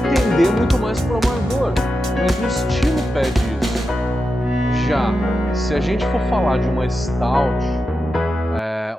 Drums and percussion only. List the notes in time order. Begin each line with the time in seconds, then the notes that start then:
0.17 kick, snare, clap, closed hi-hat
0.44 closed hi-hat
0.57 floor tom
0.70 kick, closed hi-hat
0.97 closed hi-hat, floor tom
1.23 kick, snare, clap, closed hi-hat
1.37 floor tom
1.50 closed hi-hat
1.77 kick, closed hi-hat
2.04 closed hi-hat
2.30 kick, snare, clap, closed hi-hat
2.57 closed hi-hat
2.69 floor tom
2.83 kick, snare
2.96 snare
3.23 snare
3.36 kick, snare
3.62 snare
3.75 snare